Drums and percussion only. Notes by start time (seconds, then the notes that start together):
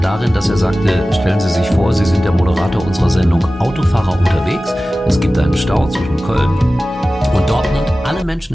0.04 closed hi-hat
0.27 kick, closed hi-hat
0.45 closed hi-hat
0.59 closed hi-hat
0.73 closed hi-hat
0.87 cross-stick, closed hi-hat
1.12 kick, closed hi-hat
1.30 closed hi-hat
1.55 closed hi-hat
1.72 kick, closed hi-hat
1.96 closed hi-hat
2.15 closed hi-hat
2.39 kick
2.56 cross-stick, closed hi-hat
2.80 closed hi-hat
3.00 closed hi-hat
3.23 kick, closed hi-hat
3.41 kick, closed hi-hat
3.65 closed hi-hat
3.83 kick, closed hi-hat
3.97 closed hi-hat
4.11 closed hi-hat
4.25 cross-stick, closed hi-hat
4.51 closed hi-hat
4.68 closed hi-hat
4.93 closed hi-hat
5.10 kick, closed hi-hat
5.35 closed hi-hat
5.53 closed hi-hat
5.77 kick
5.94 cross-stick, closed hi-hat
6.18 closed hi-hat
6.38 closed hi-hat
6.61 kick, closed hi-hat
6.80 closed hi-hat
7.03 kick, closed hi-hat
7.21 closed hi-hat
7.35 closed hi-hat
7.49 closed hi-hat
7.64 cross-stick, closed hi-hat
7.88 kick, closed hi-hat
8.05 closed hi-hat
8.20 closed hi-hat